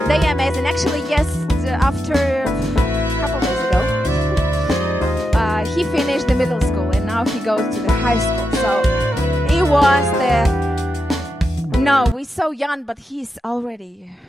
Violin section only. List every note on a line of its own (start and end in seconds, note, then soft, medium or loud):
2.76 3.37 E4 loud
2.76 3.38 E5 loud
3.41 3.67 F#4 medium
3.41 3.67 F#5 loud
3.72 3.98 D4 loud
3.72 3.98 D5 loud
4.04 4.30 E4 medium
4.04 4.30 E5 loud
4.36 4.62 E4 medium
4.36 4.62 E5 loud
4.68 5.14 D#4 medium
4.68 5.14 D#5 loud
7.88 8.49 E4 loud
7.88 8.49 E5 loud
8.52 8.79 F#4 medium
8.52 8.78 F#5 loud
8.84 9.11 D4 loud
8.84 9.10 D5 loud
9.16 9.43 E4 medium
9.16 9.43 E5 loud
9.49 9.75 E4 medium
9.49 9.75 E5 loud
9.81 10.27 F4 medium
9.81 10.27 F5 loud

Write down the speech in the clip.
They are amazing. Actually, yes, after a couple days ago, uh, he finished the middle school and now he goes to the high school. So it was the, no, we're so young, but he's already